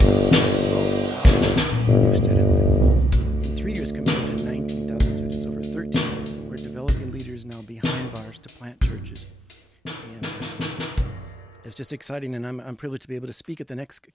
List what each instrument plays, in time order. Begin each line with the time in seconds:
0.00 tuba G1, kick, ride
0.31 tuba G1, snare, ride
0.63 ride
0.94 ride
1.25 tuba G1, kick, snare
1.41 snare
1.56 snare
1.72 high tom
1.87 tuba G1, high tom
2.03 mid tom
2.18 tuba G1, mid tom
2.34 mid tom
2.50 mid tom
2.66 floor tom
2.81 floor tom
2.97 floor tom
3.12 tuba D2, kick, closed hi-hat
3.44 closed hi-hat
3.75 closed hi-hat
4.06 snare, closed hi-hat
4.38 closed hi-hat
4.69 closed hi-hat
5.00 kick, closed hi-hat
5.32 closed hi-hat
5.63 closed hi-hat
5.94 snare, closed hi-hat
6.26 closed hi-hat
6.57 closed hi-hat
6.88 kick, closed hi-hat
7.20 closed hi-hat
7.52 closed hi-hat
7.83 snare, closed hi-hat
8.16 closed hi-hat
8.48 closed hi-hat
8.81 kick, closed hi-hat
9.15 closed hi-hat
9.50 closed hi-hat
9.85 snare
10.22 snare
10.40 snare
10.59 snare
10.78 snare
10.98 kick, crash